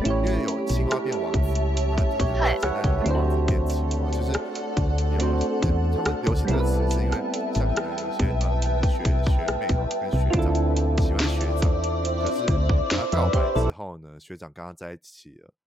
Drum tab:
HH |xxxxxxxxxxx-xxx-|xxxxxxxxxxx-xxx-|xxxxxxxxxxx-xxx-|xxxxxxxxxxx-xxx-|
SD |----r-------r---|----r-------r---|-r--r-------r---|----o-------o---|
BD |------o--oo--o--|o-----o---o--o--|------o--ooo-o--|o--o--o---oo--o-|